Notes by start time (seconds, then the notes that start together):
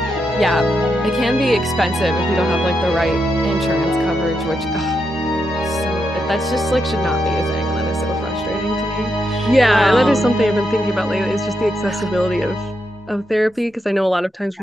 Already playing: A#3 D#4 A#5
0.11 B1 G#3 D#4 G#4 B4 E5
0.57 G#3 D#4 G#4 B4
0.81 F#5
1.04 G#5
1.49 E2 F#4 B5
1.95 G#3 E4 G#4 B4 G#5
2.20 A#5
2.42 G#5
2.89 C#2 G#3 E4 A#4 C#5 E5
3.38 G#3 E4 A#4 C#5
3.89 F#5
4.42 D#2 D#4 G5
4.97 G3 D#4 A#4 C#5 A#5
5.55 G#5
6.18 D#2 G4 G5
6.83 G3 D#4 A#4 C#5
8.25 G#1 G#2 G#3 D#4 G#4 D#5 B5